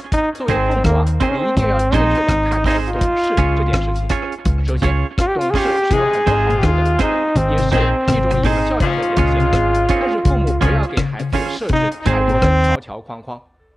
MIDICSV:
0, 0, Header, 1, 8, 480
1, 0, Start_track
1, 0, Key_signature, -4, "major"
1, 0, Tempo, 723764
1, 79, Time_signature, 4, 2, 24, 8
1, 8460, End_track
2, 0, Start_track
2, 0, Title_t, "Clean electric guitar"
2, 0, Program_c, 0, 27
2, 325, Note_on_c, 0, 60, 74
2, 329, Note_on_c, 0, 63, 80
2, 331, Note_on_c, 0, 68, 83
2, 338, Note_on_c, 0, 72, 86
2, 474, Note_off_c, 0, 60, 0
2, 476, Note_off_c, 0, 63, 0
2, 477, Note_off_c, 0, 68, 0
2, 481, Note_off_c, 0, 72, 0
2, 798, Note_on_c, 0, 60, 66
2, 804, Note_on_c, 0, 63, 69
2, 807, Note_on_c, 0, 68, 81
2, 811, Note_on_c, 0, 72, 79
2, 951, Note_off_c, 0, 60, 0
2, 954, Note_off_c, 0, 63, 0
2, 956, Note_off_c, 0, 68, 0
2, 957, Note_off_c, 0, 72, 0
2, 1278, Note_on_c, 0, 60, 88
2, 1284, Note_on_c, 0, 63, 89
2, 1289, Note_on_c, 0, 68, 82
2, 1291, Note_on_c, 0, 72, 87
2, 1431, Note_off_c, 0, 60, 0
2, 1434, Note_off_c, 0, 63, 0
2, 1436, Note_off_c, 0, 68, 0
2, 1437, Note_off_c, 0, 72, 0
2, 1762, Note_on_c, 0, 60, 69
2, 1768, Note_on_c, 0, 63, 81
2, 1774, Note_on_c, 0, 68, 74
2, 1775, Note_on_c, 0, 72, 82
2, 1912, Note_off_c, 0, 60, 0
2, 1916, Note_off_c, 0, 63, 0
2, 1919, Note_off_c, 0, 68, 0
2, 1919, Note_off_c, 0, 72, 0
2, 2239, Note_on_c, 0, 61, 73
2, 2244, Note_on_c, 0, 65, 75
2, 2245, Note_on_c, 0, 68, 91
2, 2252, Note_on_c, 0, 73, 82
2, 2391, Note_off_c, 0, 61, 0
2, 2394, Note_off_c, 0, 65, 0
2, 2394, Note_off_c, 0, 68, 0
2, 2398, Note_off_c, 0, 73, 0
2, 2720, Note_on_c, 0, 61, 68
2, 2725, Note_on_c, 0, 65, 71
2, 2729, Note_on_c, 0, 68, 76
2, 2731, Note_on_c, 0, 73, 80
2, 2871, Note_off_c, 0, 61, 0
2, 2874, Note_off_c, 0, 65, 0
2, 2876, Note_off_c, 0, 68, 0
2, 2877, Note_off_c, 0, 73, 0
2, 3199, Note_on_c, 0, 61, 86
2, 3202, Note_on_c, 0, 65, 83
2, 3208, Note_on_c, 0, 68, 79
2, 3211, Note_on_c, 0, 73, 92
2, 3351, Note_off_c, 0, 61, 0
2, 3352, Note_off_c, 0, 65, 0
2, 3355, Note_off_c, 0, 68, 0
2, 3357, Note_off_c, 0, 73, 0
2, 3681, Note_on_c, 0, 61, 72
2, 3686, Note_on_c, 0, 65, 77
2, 3693, Note_on_c, 0, 68, 85
2, 3697, Note_on_c, 0, 73, 75
2, 3816, Note_off_c, 0, 73, 0
2, 3822, Note_off_c, 0, 68, 0
2, 3824, Note_off_c, 0, 65, 0
2, 3832, Note_off_c, 0, 61, 0
2, 4153, Note_on_c, 0, 60, 76
2, 4158, Note_on_c, 0, 63, 83
2, 4163, Note_on_c, 0, 68, 78
2, 4168, Note_on_c, 0, 72, 82
2, 4308, Note_off_c, 0, 60, 0
2, 4311, Note_off_c, 0, 63, 0
2, 4313, Note_off_c, 0, 68, 0
2, 4315, Note_off_c, 0, 72, 0
2, 4635, Note_on_c, 0, 60, 85
2, 4641, Note_on_c, 0, 63, 89
2, 4645, Note_on_c, 0, 68, 93
2, 4645, Note_on_c, 0, 72, 85
2, 4789, Note_off_c, 0, 60, 0
2, 4792, Note_off_c, 0, 63, 0
2, 4794, Note_off_c, 0, 68, 0
2, 4794, Note_off_c, 0, 72, 0
2, 5118, Note_on_c, 0, 60, 90
2, 5123, Note_on_c, 0, 63, 96
2, 5128, Note_on_c, 0, 68, 93
2, 5133, Note_on_c, 0, 72, 90
2, 5270, Note_off_c, 0, 60, 0
2, 5273, Note_off_c, 0, 63, 0
2, 5275, Note_off_c, 0, 68, 0
2, 5278, Note_off_c, 0, 72, 0
2, 5603, Note_on_c, 0, 60, 75
2, 5608, Note_on_c, 0, 63, 77
2, 5611, Note_on_c, 0, 68, 80
2, 5616, Note_on_c, 0, 72, 71
2, 5753, Note_off_c, 0, 60, 0
2, 5756, Note_off_c, 0, 63, 0
2, 5757, Note_off_c, 0, 68, 0
2, 5759, Note_off_c, 0, 72, 0
2, 6082, Note_on_c, 0, 61, 83
2, 6089, Note_on_c, 0, 65, 85
2, 6093, Note_on_c, 0, 73, 88
2, 6094, Note_on_c, 0, 68, 84
2, 6233, Note_off_c, 0, 61, 0
2, 6236, Note_off_c, 0, 65, 0
2, 6238, Note_off_c, 0, 73, 0
2, 6239, Note_off_c, 0, 68, 0
2, 6559, Note_on_c, 0, 61, 86
2, 6564, Note_on_c, 0, 65, 74
2, 6567, Note_on_c, 0, 68, 82
2, 6571, Note_on_c, 0, 73, 84
2, 6712, Note_off_c, 0, 61, 0
2, 6714, Note_off_c, 0, 65, 0
2, 6715, Note_off_c, 0, 68, 0
2, 6717, Note_off_c, 0, 73, 0
2, 7036, Note_on_c, 0, 61, 79
2, 7039, Note_on_c, 0, 65, 95
2, 7045, Note_on_c, 0, 68, 88
2, 7047, Note_on_c, 0, 73, 95
2, 7190, Note_off_c, 0, 61, 0
2, 7192, Note_off_c, 0, 65, 0
2, 7194, Note_off_c, 0, 68, 0
2, 7195, Note_off_c, 0, 73, 0
2, 7517, Note_on_c, 0, 61, 64
2, 7522, Note_on_c, 0, 65, 65
2, 7524, Note_on_c, 0, 68, 79
2, 7532, Note_on_c, 0, 73, 75
2, 7658, Note_off_c, 0, 73, 0
2, 7662, Note_off_c, 0, 68, 0
2, 7669, Note_off_c, 0, 65, 0
2, 7671, Note_off_c, 0, 61, 0
2, 7997, Note_on_c, 0, 60, 74
2, 8002, Note_on_c, 0, 63, 72
2, 8004, Note_on_c, 0, 68, 74
2, 8010, Note_on_c, 0, 72, 80
2, 8151, Note_off_c, 0, 60, 0
2, 8154, Note_off_c, 0, 63, 0
2, 8155, Note_off_c, 0, 68, 0
2, 8157, Note_off_c, 0, 72, 0
2, 8460, End_track
3, 0, Start_track
3, 0, Title_t, "Trombone"
3, 0, Program_c, 1, 57
3, 90, Note_on_c, 1, 63, 90
3, 195, Note_off_c, 1, 63, 0
3, 325, Note_on_c, 1, 60, 86
3, 545, Note_off_c, 1, 60, 0
3, 568, Note_on_c, 1, 58, 72
3, 674, Note_off_c, 1, 58, 0
3, 804, Note_on_c, 1, 60, 85
3, 856, Note_on_c, 1, 61, 68
3, 866, Note_off_c, 1, 60, 0
3, 925, Note_on_c, 1, 60, 87
3, 935, Note_off_c, 1, 61, 0
3, 1045, Note_off_c, 1, 60, 0
3, 1052, Note_on_c, 1, 60, 90
3, 1285, Note_on_c, 1, 63, 107
3, 1295, Note_off_c, 1, 60, 0
3, 1762, Note_off_c, 1, 63, 0
3, 1769, Note_on_c, 1, 63, 99
3, 1833, Note_off_c, 1, 63, 0
3, 1915, Note_on_c, 1, 65, 94
3, 2603, Note_off_c, 1, 65, 0
3, 3454, Note_on_c, 1, 65, 99
3, 3502, Note_on_c, 1, 67, 87
3, 3512, Note_off_c, 1, 65, 0
3, 3573, Note_on_c, 1, 65, 93
3, 3582, Note_off_c, 1, 67, 0
3, 3650, Note_on_c, 1, 68, 76
3, 3660, Note_off_c, 1, 65, 0
3, 3699, Note_on_c, 1, 67, 90
3, 3709, Note_off_c, 1, 68, 0
3, 3931, Note_on_c, 1, 68, 106
3, 3941, Note_off_c, 1, 67, 0
3, 4368, Note_on_c, 1, 67, 71
3, 4378, Note_off_c, 1, 68, 0
3, 4416, Note_on_c, 1, 65, 91
3, 4426, Note_off_c, 1, 67, 0
3, 4647, Note_off_c, 1, 65, 0
3, 4651, Note_on_c, 1, 63, 86
3, 4890, Note_on_c, 1, 60, 92
3, 4900, Note_off_c, 1, 63, 0
3, 5120, Note_off_c, 1, 60, 0
3, 5124, Note_on_c, 1, 60, 82
3, 5612, Note_on_c, 1, 63, 86
3, 5622, Note_off_c, 1, 60, 0
3, 5845, Note_off_c, 1, 63, 0
3, 5853, Note_on_c, 1, 65, 88
3, 7260, Note_off_c, 1, 65, 0
3, 7778, Note_on_c, 1, 63, 101
3, 7882, Note_off_c, 1, 63, 0
3, 8018, Note_on_c, 1, 60, 117
3, 8460, Note_off_c, 1, 60, 0
3, 8460, End_track
4, 0, Start_track
4, 0, Title_t, "Horn section"
4, 0, Program_c, 2, 61
4, 3920, Note_on_c, 2, 63, 100
4, 3922, Note_on_c, 2, 48, 89
4, 3924, Note_on_c, 2, 56, 94
4, 4111, Note_off_c, 2, 63, 0
4, 4112, Note_off_c, 2, 48, 0
4, 4114, Note_off_c, 2, 56, 0
4, 4160, Note_on_c, 2, 48, 72
4, 4161, Note_on_c, 2, 65, 91
4, 4164, Note_on_c, 2, 56, 76
4, 4612, Note_off_c, 2, 48, 0
4, 4613, Note_off_c, 2, 65, 0
4, 4614, Note_off_c, 2, 56, 0
4, 4640, Note_on_c, 2, 63, 78
4, 4641, Note_on_c, 2, 48, 66
4, 4641, Note_on_c, 2, 56, 60
4, 4756, Note_off_c, 2, 63, 0
4, 4757, Note_off_c, 2, 48, 0
4, 4757, Note_off_c, 2, 56, 0
4, 5125, Note_on_c, 2, 60, 88
4, 5126, Note_on_c, 2, 51, 74
4, 5128, Note_on_c, 2, 44, 78
4, 5211, Note_off_c, 2, 51, 0
4, 5211, Note_off_c, 2, 60, 0
4, 5213, Note_off_c, 2, 44, 0
4, 5835, Note_on_c, 2, 44, 99
4, 5836, Note_on_c, 2, 61, 117
4, 5838, Note_on_c, 2, 53, 101
4, 6029, Note_off_c, 2, 44, 0
4, 6029, Note_off_c, 2, 61, 0
4, 6030, Note_off_c, 2, 53, 0
4, 6073, Note_on_c, 2, 49, 88
4, 6073, Note_on_c, 2, 56, 85
4, 6074, Note_on_c, 2, 65, 86
4, 6530, Note_off_c, 2, 49, 0
4, 6530, Note_off_c, 2, 56, 0
4, 6530, Note_off_c, 2, 65, 0
4, 6552, Note_on_c, 2, 60, 70
4, 6554, Note_on_c, 2, 51, 70
4, 6556, Note_on_c, 2, 63, 82
4, 6672, Note_off_c, 2, 60, 0
4, 6674, Note_off_c, 2, 51, 0
4, 6675, Note_off_c, 2, 63, 0
4, 7027, Note_on_c, 2, 44, 65
4, 7029, Note_on_c, 2, 53, 69
4, 7029, Note_on_c, 2, 61, 75
4, 7119, Note_off_c, 2, 44, 0
4, 7120, Note_off_c, 2, 53, 0
4, 7120, Note_off_c, 2, 61, 0
4, 8460, End_track
5, 0, Start_track
5, 0, Title_t, "Clean electric guitar"
5, 0, Program_c, 3, 27
5, 3918, Note_on_c, 3, 48, 81
5, 4018, Note_off_c, 3, 48, 0
5, 4157, Note_on_c, 3, 44, 85
5, 4257, Note_off_c, 3, 44, 0
5, 4306, Note_on_c, 3, 46, 73
5, 4369, Note_off_c, 3, 46, 0
5, 5028, Note_on_c, 3, 48, 69
5, 5091, Note_off_c, 3, 48, 0
5, 5123, Note_on_c, 3, 46, 67
5, 5221, Note_off_c, 3, 46, 0
5, 5366, Note_on_c, 3, 48, 72
5, 5463, Note_off_c, 3, 48, 0
5, 5511, Note_on_c, 3, 48, 68
5, 5572, Note_off_c, 3, 48, 0
5, 5603, Note_on_c, 3, 46, 83
5, 5701, Note_off_c, 3, 46, 0
5, 5847, Note_on_c, 3, 49, 74
5, 5944, Note_off_c, 3, 49, 0
5, 6091, Note_on_c, 3, 46, 76
5, 6187, Note_off_c, 3, 46, 0
5, 6230, Note_on_c, 3, 48, 80
5, 6292, Note_off_c, 3, 48, 0
5, 6949, Note_on_c, 3, 49, 72
5, 7012, Note_off_c, 3, 49, 0
5, 7042, Note_on_c, 3, 48, 69
5, 7141, Note_off_c, 3, 48, 0
5, 7278, Note_on_c, 3, 49, 81
5, 7378, Note_off_c, 3, 49, 0
5, 7427, Note_on_c, 3, 49, 68
5, 7490, Note_off_c, 3, 49, 0
5, 7519, Note_on_c, 3, 51, 75
5, 7619, Note_off_c, 3, 51, 0
5, 7760, Note_on_c, 3, 48, 83
5, 7860, Note_off_c, 3, 48, 0
5, 7995, Note_on_c, 3, 44, 76
5, 8097, Note_off_c, 3, 44, 0
5, 8143, Note_on_c, 3, 46, 79
5, 8208, Note_off_c, 3, 46, 0
5, 8460, End_track
6, 0, Start_track
6, 0, Title_t, "Fingered electric bass"
6, 0, Program_c, 4, 33
6, 324, Note_on_c, 4, 32, 85
6, 540, Note_off_c, 4, 32, 0
6, 561, Note_on_c, 4, 39, 85
6, 779, Note_off_c, 4, 39, 0
6, 1040, Note_on_c, 4, 32, 104
6, 1258, Note_off_c, 4, 32, 0
6, 1282, Note_on_c, 4, 34, 88
6, 1414, Note_off_c, 4, 34, 0
6, 1518, Note_on_c, 4, 32, 85
6, 1972, Note_off_c, 4, 32, 0
6, 2239, Note_on_c, 4, 37, 92
6, 2458, Note_off_c, 4, 37, 0
6, 2478, Note_on_c, 4, 32, 84
6, 2697, Note_off_c, 4, 32, 0
6, 2956, Note_on_c, 4, 37, 101
6, 3176, Note_off_c, 4, 37, 0
6, 3199, Note_on_c, 4, 37, 96
6, 3332, Note_off_c, 4, 37, 0
6, 4159, Note_on_c, 4, 32, 92
6, 4378, Note_off_c, 4, 32, 0
6, 4398, Note_on_c, 4, 39, 86
6, 4617, Note_off_c, 4, 39, 0
6, 4881, Note_on_c, 4, 32, 104
6, 5099, Note_off_c, 4, 32, 0
6, 5121, Note_on_c, 4, 34, 83
6, 5254, Note_off_c, 4, 34, 0
6, 5357, Note_on_c, 4, 32, 82
6, 5811, Note_off_c, 4, 32, 0
6, 6082, Note_on_c, 4, 37, 91
6, 6300, Note_off_c, 4, 37, 0
6, 6319, Note_on_c, 4, 32, 93
6, 6538, Note_off_c, 4, 32, 0
6, 6799, Note_on_c, 4, 37, 94
6, 7018, Note_off_c, 4, 37, 0
6, 7042, Note_on_c, 4, 37, 107
6, 7175, Note_off_c, 4, 37, 0
6, 8000, Note_on_c, 4, 32, 90
6, 8219, Note_off_c, 4, 32, 0
6, 8238, Note_on_c, 4, 39, 85
6, 8458, Note_off_c, 4, 39, 0
6, 8460, End_track
7, 0, Start_track
7, 0, Title_t, "Muted clean electric guitar strokes"
7, 2, Note_on_c, 9, 29, 36
7, 68, Note_off_c, 9, 29, 0
7, 1666, Note_on_c, 9, 29, 39
7, 1732, Note_off_c, 9, 29, 0
7, 3824, Note_on_c, 9, 29, 40
7, 3890, Note_off_c, 9, 29, 0
7, 5512, Note_on_c, 9, 29, 40
7, 5578, Note_off_c, 9, 29, 0
7, 7666, Note_on_c, 9, 29, 44
7, 7732, Note_off_c, 9, 29, 0
7, 8460, End_track
8, 0, Start_track
8, 0, Title_t, "Drums"
8, 81, Note_on_c, 9, 36, 101
8, 82, Note_on_c, 9, 42, 97
8, 147, Note_off_c, 9, 36, 0
8, 148, Note_off_c, 9, 42, 0
8, 233, Note_on_c, 9, 42, 47
8, 300, Note_off_c, 9, 42, 0
8, 321, Note_on_c, 9, 42, 84
8, 323, Note_on_c, 9, 36, 96
8, 387, Note_off_c, 9, 42, 0
8, 389, Note_off_c, 9, 36, 0
8, 474, Note_on_c, 9, 42, 33
8, 541, Note_off_c, 9, 42, 0
8, 560, Note_on_c, 9, 36, 102
8, 562, Note_on_c, 9, 42, 76
8, 563, Note_on_c, 9, 37, 89
8, 626, Note_off_c, 9, 36, 0
8, 628, Note_off_c, 9, 42, 0
8, 629, Note_off_c, 9, 37, 0
8, 707, Note_on_c, 9, 42, 55
8, 774, Note_off_c, 9, 42, 0
8, 799, Note_on_c, 9, 42, 75
8, 803, Note_on_c, 9, 36, 86
8, 865, Note_off_c, 9, 42, 0
8, 869, Note_off_c, 9, 36, 0
8, 1040, Note_on_c, 9, 36, 99
8, 1041, Note_on_c, 9, 42, 81
8, 1106, Note_off_c, 9, 36, 0
8, 1107, Note_off_c, 9, 42, 0
8, 1189, Note_on_c, 9, 42, 59
8, 1256, Note_off_c, 9, 42, 0
8, 1282, Note_on_c, 9, 36, 86
8, 1286, Note_on_c, 9, 42, 67
8, 1348, Note_off_c, 9, 36, 0
8, 1352, Note_off_c, 9, 42, 0
8, 1426, Note_on_c, 9, 42, 29
8, 1492, Note_off_c, 9, 42, 0
8, 1516, Note_on_c, 9, 36, 110
8, 1519, Note_on_c, 9, 42, 88
8, 1520, Note_on_c, 9, 37, 94
8, 1582, Note_off_c, 9, 36, 0
8, 1585, Note_off_c, 9, 42, 0
8, 1586, Note_off_c, 9, 37, 0
8, 1669, Note_on_c, 9, 42, 49
8, 1735, Note_off_c, 9, 42, 0
8, 1753, Note_on_c, 9, 36, 76
8, 1762, Note_on_c, 9, 46, 59
8, 1819, Note_off_c, 9, 36, 0
8, 1828, Note_off_c, 9, 46, 0
8, 1908, Note_on_c, 9, 42, 32
8, 1975, Note_off_c, 9, 42, 0
8, 1997, Note_on_c, 9, 36, 96
8, 1997, Note_on_c, 9, 42, 90
8, 2063, Note_off_c, 9, 42, 0
8, 2064, Note_off_c, 9, 36, 0
8, 2146, Note_on_c, 9, 42, 47
8, 2212, Note_off_c, 9, 42, 0
8, 2237, Note_on_c, 9, 42, 85
8, 2238, Note_on_c, 9, 36, 90
8, 2304, Note_off_c, 9, 42, 0
8, 2305, Note_off_c, 9, 36, 0
8, 2476, Note_on_c, 9, 36, 103
8, 2479, Note_on_c, 9, 42, 71
8, 2480, Note_on_c, 9, 37, 109
8, 2542, Note_off_c, 9, 36, 0
8, 2545, Note_off_c, 9, 42, 0
8, 2546, Note_off_c, 9, 37, 0
8, 2624, Note_on_c, 9, 42, 50
8, 2690, Note_off_c, 9, 42, 0
8, 2715, Note_on_c, 9, 42, 79
8, 2718, Note_on_c, 9, 37, 66
8, 2720, Note_on_c, 9, 36, 84
8, 2782, Note_off_c, 9, 42, 0
8, 2784, Note_off_c, 9, 37, 0
8, 2786, Note_off_c, 9, 36, 0
8, 2866, Note_on_c, 9, 42, 33
8, 2933, Note_off_c, 9, 42, 0
8, 2953, Note_on_c, 9, 42, 91
8, 2955, Note_on_c, 9, 36, 107
8, 3020, Note_off_c, 9, 42, 0
8, 3022, Note_off_c, 9, 36, 0
8, 3102, Note_on_c, 9, 42, 61
8, 3169, Note_off_c, 9, 42, 0
8, 3197, Note_on_c, 9, 36, 89
8, 3202, Note_on_c, 9, 42, 67
8, 3264, Note_off_c, 9, 36, 0
8, 3268, Note_off_c, 9, 42, 0
8, 3435, Note_on_c, 9, 36, 106
8, 3439, Note_on_c, 9, 42, 88
8, 3440, Note_on_c, 9, 37, 89
8, 3501, Note_off_c, 9, 36, 0
8, 3505, Note_off_c, 9, 42, 0
8, 3507, Note_off_c, 9, 37, 0
8, 3588, Note_on_c, 9, 42, 50
8, 3654, Note_off_c, 9, 42, 0
8, 3672, Note_on_c, 9, 36, 76
8, 3680, Note_on_c, 9, 46, 76
8, 3738, Note_off_c, 9, 36, 0
8, 3747, Note_off_c, 9, 46, 0
8, 3829, Note_on_c, 9, 42, 30
8, 3895, Note_off_c, 9, 42, 0
8, 3917, Note_on_c, 9, 36, 110
8, 3917, Note_on_c, 9, 42, 96
8, 3983, Note_off_c, 9, 36, 0
8, 3983, Note_off_c, 9, 42, 0
8, 4067, Note_on_c, 9, 42, 44
8, 4133, Note_off_c, 9, 42, 0
8, 4158, Note_on_c, 9, 36, 88
8, 4158, Note_on_c, 9, 42, 75
8, 4224, Note_off_c, 9, 42, 0
8, 4225, Note_off_c, 9, 36, 0
8, 4312, Note_on_c, 9, 42, 33
8, 4378, Note_off_c, 9, 42, 0
8, 4396, Note_on_c, 9, 36, 114
8, 4398, Note_on_c, 9, 42, 76
8, 4399, Note_on_c, 9, 37, 93
8, 4463, Note_off_c, 9, 36, 0
8, 4464, Note_off_c, 9, 42, 0
8, 4465, Note_off_c, 9, 37, 0
8, 4545, Note_on_c, 9, 42, 56
8, 4612, Note_off_c, 9, 42, 0
8, 4635, Note_on_c, 9, 42, 80
8, 4637, Note_on_c, 9, 37, 60
8, 4641, Note_on_c, 9, 36, 84
8, 4701, Note_off_c, 9, 42, 0
8, 4704, Note_off_c, 9, 37, 0
8, 4707, Note_off_c, 9, 36, 0
8, 4878, Note_on_c, 9, 36, 98
8, 4880, Note_on_c, 9, 42, 88
8, 4944, Note_off_c, 9, 36, 0
8, 4946, Note_off_c, 9, 42, 0
8, 5025, Note_on_c, 9, 42, 59
8, 5091, Note_off_c, 9, 42, 0
8, 5120, Note_on_c, 9, 36, 86
8, 5123, Note_on_c, 9, 42, 76
8, 5186, Note_off_c, 9, 36, 0
8, 5189, Note_off_c, 9, 42, 0
8, 5357, Note_on_c, 9, 36, 96
8, 5360, Note_on_c, 9, 42, 85
8, 5361, Note_on_c, 9, 37, 95
8, 5423, Note_off_c, 9, 36, 0
8, 5426, Note_off_c, 9, 42, 0
8, 5428, Note_off_c, 9, 37, 0
8, 5510, Note_on_c, 9, 42, 50
8, 5576, Note_off_c, 9, 42, 0
8, 5594, Note_on_c, 9, 36, 76
8, 5600, Note_on_c, 9, 46, 61
8, 5660, Note_off_c, 9, 36, 0
8, 5666, Note_off_c, 9, 46, 0
8, 5746, Note_on_c, 9, 42, 34
8, 5812, Note_off_c, 9, 42, 0
8, 5838, Note_on_c, 9, 36, 107
8, 5838, Note_on_c, 9, 42, 88
8, 5904, Note_off_c, 9, 36, 0
8, 5904, Note_off_c, 9, 42, 0
8, 5985, Note_on_c, 9, 42, 44
8, 6052, Note_off_c, 9, 42, 0
8, 6079, Note_on_c, 9, 42, 87
8, 6081, Note_on_c, 9, 36, 97
8, 6145, Note_off_c, 9, 42, 0
8, 6147, Note_off_c, 9, 36, 0
8, 6234, Note_on_c, 9, 42, 34
8, 6301, Note_off_c, 9, 42, 0
8, 6319, Note_on_c, 9, 36, 104
8, 6322, Note_on_c, 9, 42, 72
8, 6323, Note_on_c, 9, 37, 87
8, 6385, Note_off_c, 9, 36, 0
8, 6388, Note_off_c, 9, 42, 0
8, 6389, Note_off_c, 9, 37, 0
8, 6464, Note_on_c, 9, 42, 60
8, 6530, Note_off_c, 9, 42, 0
8, 6557, Note_on_c, 9, 42, 77
8, 6564, Note_on_c, 9, 36, 87
8, 6623, Note_off_c, 9, 42, 0
8, 6630, Note_off_c, 9, 36, 0
8, 6798, Note_on_c, 9, 42, 94
8, 6799, Note_on_c, 9, 36, 99
8, 6864, Note_off_c, 9, 42, 0
8, 6866, Note_off_c, 9, 36, 0
8, 6944, Note_on_c, 9, 42, 61
8, 7010, Note_off_c, 9, 42, 0
8, 7041, Note_on_c, 9, 36, 84
8, 7042, Note_on_c, 9, 42, 64
8, 7107, Note_off_c, 9, 36, 0
8, 7109, Note_off_c, 9, 42, 0
8, 7183, Note_on_c, 9, 42, 28
8, 7250, Note_off_c, 9, 42, 0
8, 7276, Note_on_c, 9, 36, 95
8, 7276, Note_on_c, 9, 42, 87
8, 7278, Note_on_c, 9, 37, 104
8, 7342, Note_off_c, 9, 36, 0
8, 7343, Note_off_c, 9, 42, 0
8, 7344, Note_off_c, 9, 37, 0
8, 7425, Note_on_c, 9, 42, 50
8, 7491, Note_off_c, 9, 42, 0
8, 7512, Note_on_c, 9, 36, 78
8, 7514, Note_on_c, 9, 46, 67
8, 7578, Note_off_c, 9, 36, 0
8, 7580, Note_off_c, 9, 46, 0
8, 7752, Note_on_c, 9, 42, 91
8, 7757, Note_on_c, 9, 36, 96
8, 7818, Note_off_c, 9, 42, 0
8, 7823, Note_off_c, 9, 36, 0
8, 7903, Note_on_c, 9, 42, 43
8, 7969, Note_off_c, 9, 42, 0
8, 7996, Note_on_c, 9, 42, 83
8, 8000, Note_on_c, 9, 36, 95
8, 8062, Note_off_c, 9, 42, 0
8, 8066, Note_off_c, 9, 36, 0
8, 8152, Note_on_c, 9, 42, 32
8, 8218, Note_off_c, 9, 42, 0
8, 8237, Note_on_c, 9, 36, 107
8, 8237, Note_on_c, 9, 42, 73
8, 8238, Note_on_c, 9, 37, 95
8, 8303, Note_off_c, 9, 36, 0
8, 8304, Note_off_c, 9, 37, 0
8, 8304, Note_off_c, 9, 42, 0
8, 8382, Note_on_c, 9, 42, 53
8, 8449, Note_off_c, 9, 42, 0
8, 8460, End_track
0, 0, End_of_file